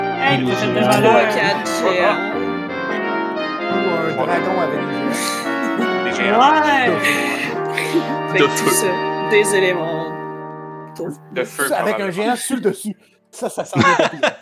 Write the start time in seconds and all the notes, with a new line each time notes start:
Already playing: A#1 A#3 D4 D#4 G4 A#4 D5 G5
0.13 D4 F4 G4 A#4 F5
0.24 G1 A#3 D4 D#4 G4 A#4 D5 G5
0.46 G3 C4 D#4 G4 A4 D#5, muted upright bass stroke
0.59 A1
0.81 C4 D#4 G4 A4 C5 G5
0.93 C2 C3 D#3 A3 G4 C5 D#5 A5
1.15 D3 A3 C4 F#4
1.28 D2
1.50 D3 F#3 A3 C4 D4 F#4 A4 D5
1.62 F#2 A3 C4 D4 E4 A4 C5 E5
1.97 G2 A#3 D4 F4 G4 A#4 F5
2.31 F2 F3 G3 A#3 D4 F4 G4 D5
2.66 F#2 C#3 E3 A#3 C4 E4 F#4 C5
2.88 G#3 A#3 C#4 E4 F#4, muted upright bass stroke
3.01 D#2 C#3 F#3 A#3 C#4 E4 A#4
3.35 F2 G#3 C4 D#4 F4 G#4 D#5
3.57 G#3 C4 D#4 F4 G#4 C5 F5
3.70 C3 G#3 C4 D#4 F4 G4
4.04 A#2
4.26 F3 G#3 A#3 C4 D4 F4 G4 C5, muted upright bass stroke
4.38 G#2
4.73 G2 F3 G3 A#3 D4 F4 G4 D5
4.95 muted upright bass stroke
5.07 C2
5.42 C#2 A#3 C#4 E4 F#4 A#4 E5
5.76 F#1 G#3 A#3 C#4 E4 F#4 A#4 C#5 F#5
6.11 F1 G#3 C4 D#4 F4 G4 G#4 C5 F5
6.45 G#1 G#3 C4 D#4 F4 G#4 D#5
6.79 A#1 F3 G#3 D4
6.83 C4 F4 G#4 D5
7.14 C2 A#3 C4 D4 F4 G#4
7.44 D#2 D#3
7.48 D#3 A#3 D4 G4 D5 D#5 A#5
7.53 F4 G4
7.84 A#4
7.92 D5
8.00 F5
8.09 A#5
8.19 D6
8.30 F6
8.41 A#6